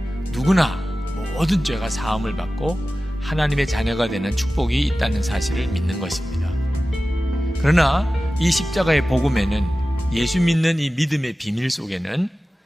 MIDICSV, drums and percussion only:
0, 0, Header, 1, 2, 480
1, 0, Start_track
1, 0, Tempo, 810811
1, 261, Time_signature, 4, 2, 24, 8
1, 6245, End_track
2, 0, Start_track
2, 0, Title_t, "Drums"
2, 151, Note_on_c, 9, 42, 52
2, 210, Note_off_c, 9, 42, 0
2, 265, Note_on_c, 9, 42, 47
2, 324, Note_off_c, 9, 42, 0
2, 634, Note_on_c, 9, 42, 55
2, 693, Note_off_c, 9, 42, 0
2, 744, Note_on_c, 9, 42, 49
2, 803, Note_off_c, 9, 42, 0
2, 1107, Note_on_c, 9, 42, 57
2, 1166, Note_off_c, 9, 42, 0
2, 1221, Note_on_c, 9, 42, 45
2, 1281, Note_off_c, 9, 42, 0
2, 1589, Note_on_c, 9, 42, 60
2, 1649, Note_off_c, 9, 42, 0
2, 1704, Note_on_c, 9, 42, 49
2, 1763, Note_off_c, 9, 42, 0
2, 2071, Note_on_c, 9, 42, 57
2, 2130, Note_off_c, 9, 42, 0
2, 2183, Note_on_c, 9, 36, 97
2, 2187, Note_on_c, 9, 42, 58
2, 2242, Note_off_c, 9, 36, 0
2, 2246, Note_off_c, 9, 42, 0
2, 2554, Note_on_c, 9, 42, 63
2, 2613, Note_off_c, 9, 42, 0
2, 2663, Note_on_c, 9, 36, 99
2, 2663, Note_on_c, 9, 42, 56
2, 2722, Note_off_c, 9, 36, 0
2, 2722, Note_off_c, 9, 42, 0
2, 2901, Note_on_c, 9, 45, 74
2, 2961, Note_off_c, 9, 45, 0
2, 3031, Note_on_c, 9, 42, 61
2, 3090, Note_off_c, 9, 42, 0
2, 3143, Note_on_c, 9, 36, 100
2, 3144, Note_on_c, 9, 42, 59
2, 3202, Note_off_c, 9, 36, 0
2, 3203, Note_off_c, 9, 42, 0
2, 3508, Note_on_c, 9, 42, 65
2, 3567, Note_off_c, 9, 42, 0
2, 3622, Note_on_c, 9, 36, 106
2, 3622, Note_on_c, 9, 37, 92
2, 3622, Note_on_c, 9, 42, 60
2, 3681, Note_off_c, 9, 42, 0
2, 3682, Note_off_c, 9, 36, 0
2, 3682, Note_off_c, 9, 37, 0
2, 3993, Note_on_c, 9, 45, 65
2, 3994, Note_on_c, 9, 42, 61
2, 4052, Note_off_c, 9, 45, 0
2, 4053, Note_off_c, 9, 42, 0
2, 4102, Note_on_c, 9, 36, 105
2, 4107, Note_on_c, 9, 42, 55
2, 4162, Note_off_c, 9, 36, 0
2, 4166, Note_off_c, 9, 42, 0
2, 4469, Note_on_c, 9, 42, 74
2, 4529, Note_off_c, 9, 42, 0
2, 4582, Note_on_c, 9, 36, 108
2, 4584, Note_on_c, 9, 42, 62
2, 4641, Note_off_c, 9, 36, 0
2, 4643, Note_off_c, 9, 42, 0
2, 4825, Note_on_c, 9, 45, 77
2, 4884, Note_off_c, 9, 45, 0
2, 4949, Note_on_c, 9, 42, 68
2, 5008, Note_off_c, 9, 42, 0
2, 5060, Note_on_c, 9, 42, 54
2, 5062, Note_on_c, 9, 36, 105
2, 5119, Note_off_c, 9, 42, 0
2, 5121, Note_off_c, 9, 36, 0
2, 5428, Note_on_c, 9, 42, 65
2, 5487, Note_off_c, 9, 42, 0
2, 5540, Note_on_c, 9, 42, 59
2, 5542, Note_on_c, 9, 36, 110
2, 5543, Note_on_c, 9, 37, 93
2, 5599, Note_off_c, 9, 42, 0
2, 5601, Note_off_c, 9, 36, 0
2, 5603, Note_off_c, 9, 37, 0
2, 5669, Note_on_c, 9, 45, 76
2, 5728, Note_off_c, 9, 45, 0
2, 5907, Note_on_c, 9, 45, 54
2, 5913, Note_on_c, 9, 42, 69
2, 5967, Note_off_c, 9, 45, 0
2, 5973, Note_off_c, 9, 42, 0
2, 6017, Note_on_c, 9, 42, 62
2, 6022, Note_on_c, 9, 36, 104
2, 6076, Note_off_c, 9, 42, 0
2, 6081, Note_off_c, 9, 36, 0
2, 6245, End_track
0, 0, End_of_file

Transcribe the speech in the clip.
누구나 모든 죄가 사함을 받고 하나님의 자녀가 되는 축복이 있다는 사실을 믿는 것입니다. 그러나 이 십자가의 복음에는 예수 믿는 이 믿음의 비밀 속에는